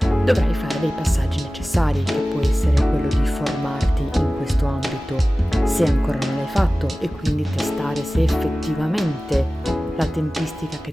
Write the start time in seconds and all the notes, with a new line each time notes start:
0.00 F#2 A3 C#4 E4, kick, closed hi-hat
0.05 F#4
0.11 G#4
0.35 kick, closed hi-hat
0.70 snare, closed hi-hat
1.05 E2, kick, closed hi-hat
1.38 closed hi-hat
1.60 muted upright bass stroke
1.74 F#2, kick, closed hi-hat
1.94 snare
2.06 A3 C#4 E4 G#4, snare, closed hi-hat
2.15 A4
2.43 kick, closed hi-hat
2.63 C#2
2.77 D2 A3 D4 E4, kick, closed hi-hat
2.81 F#4
3.11 kick, closed hi-hat
3.46 snare, closed hi-hat
3.81 D2, kick, closed hi-hat
4.12 E2 B3 C#4 E4, closed hi-hat
4.17 G#4
4.36 muted upright bass stroke
4.50 E2, kick, closed hi-hat
4.83 snare, closed hi-hat
5.19 kick, closed hi-hat
5.39 F2
5.52 F#2 A3 C#4 E4, kick, closed hi-hat
5.56 F#4
5.62 G#4
5.87 kick, closed hi-hat
6.22 snare, closed hi-hat
6.56 E2, kick, closed hi-hat
6.90 closed hi-hat
7.11 muted upright bass stroke
7.25 F#2, closed hi-hat
7.45 snare
7.58 A3 C#4 E4 G#4, snare, closed hi-hat
7.66 A4
7.96 closed hi-hat
8.15 C#2
8.29 D2 A3 D4 E4, closed hi-hat
8.33 F#4
8.63 closed hi-hat
8.98 snare, closed hi-hat
9.32 D2, closed hi-hat
9.64 E2 B3 C#4 E4, closed hi-hat
9.68 G#4
9.87 muted upright bass stroke
10.01 E2, closed hi-hat
10.35 snare, closed hi-hat
10.72 closed hi-hat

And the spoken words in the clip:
dovrai fare dei passaggi necessari, che può essere quello di formarti in questo ambito se ancora non l'hai fatto e quindi testare se effettivamente la tempistica che